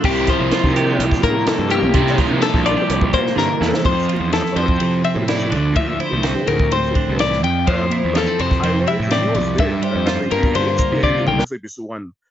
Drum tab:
CC |x---------------|----------------|x---------------|----------------|
RD |----------------|----------------|--x-x-x-x-x-x-x-|x-x-x-x-x-x-x-x-|
HH |--x-x-x-x-x-x-x-|x-x-x-x-x-x-----|----------------|----------------|
SD |--o-o----o--o---|-oo-oo-----oo-oo|----oo------o---|----o-------oo--|
T2 |----------------|----------------|----------------|----------------|
BD |o-o--o---oo-----|o-o--o---oo-----|o------o--------|o------o--o-----|

CC |----------------|----------------|
RD |x-x-x-x-x-x-x-x-|x-x-x-x-x-x-----|
HH |----------------|----------------|
SD |----o--o----o---|----o----------o|
T2 |----------------|--------------o-|
BD |o------o--------|o------o--o-o---|